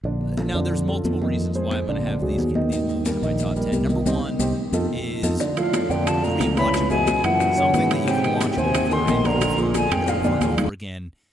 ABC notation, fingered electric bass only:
X:1
M:4/4
L:1/8
Q:1/4=179
K:Eblyd
V:1 name="Fingered electric bass" clef=bass
B,,,3 F,,3 F,,2- | F,,3 B,,,2 ^C,, E,,2- | E,,3 B,,,3 C,,2 | C,, z C,, z F,, z2 F,, |
z3 F,,3 _D,,2- | _D,,3 _G,,3 _A,,2- | _A,,3 E,,3 B,,,2- | B,,,3 F,,3 E,,2 |]